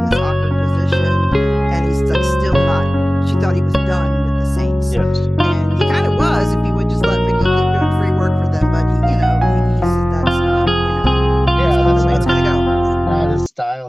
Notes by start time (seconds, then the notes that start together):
Already playing: A#3
0.11 F#1 F#3 C#5
0.51 C#4
0.92 F#3 C5
1.31 C#2 C#4 G#4
2.13 F#3 C5
2.52 F#1 C#3 C#5
2.94 C#4
3.34 F#3
3.74 C#2 C#4 C#5
4.56 F#3
4.97 F#1 F#3
5.38 D#4 F4
5.79 F#3 G#4
6.19 A#1 D#4
7.00 F#3 A#4
7.41 F#1 F#3
7.45 F#4
7.81 D#4
8.21 F#3
8.61 A#1 D#4
9.03 F5
9.22 F#5
9.41 F#3 G#5
9.82 F1 F3
10.23 C4
10.27 F4
10.64 F3 G#4
11.04 C2 C4 G#4
11.48 F4
11.85 F3
12.25 F1 C3 F4
12.66 C4
13.07 F3